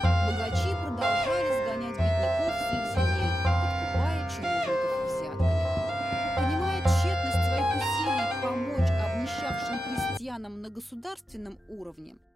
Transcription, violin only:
\new Staff \with { instrumentName = "Violin" } { \time 7/4 \key c \major \tempo 4 = 124 f''4. r8 f''8 c''4 r8 e''4 f''4 g''8 g''8 | f''4. r8 f''8 c''4 r8 e''4 f''4 g''8 g''8 | f''4. aes''16 g''16 bes''8 aes''16 f''16 g''16 c''16 r8 e''4 f''4 g''8 g''8 | }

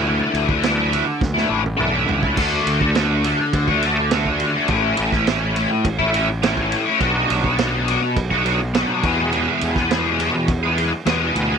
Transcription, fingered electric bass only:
\new Staff \with { instrumentName = "Fingered electric bass" } { \clef bass \time 4/4 \key d \lydian \tempo 4 = 104 d,8 d,4. d,8 a,,8 b,,8 cis,8 | d,8 d,4. d,2 | a,,8 a,,4. a,,2 | b,,8 b,,4. b,,4. e,8~ |
e,8 e,4. e,4 e,8 d,8 | }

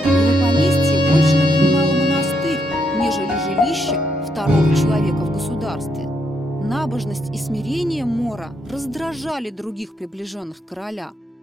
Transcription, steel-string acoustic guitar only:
\new Staff \with { instrumentName = "Steel-string acoustic guitar" } { \time 4/4 \key des \major \tempo 4 = 50 <ges des' ees' bes'>8 <des' ees' bes'>8 <ges des' ees' bes'>4 <ges des' ees' bes'>8 <des' ees' bes'>8 <ges des' ees' bes'>8 <des' ees' bes'>8 | <des aes des' ees' f'>1 | }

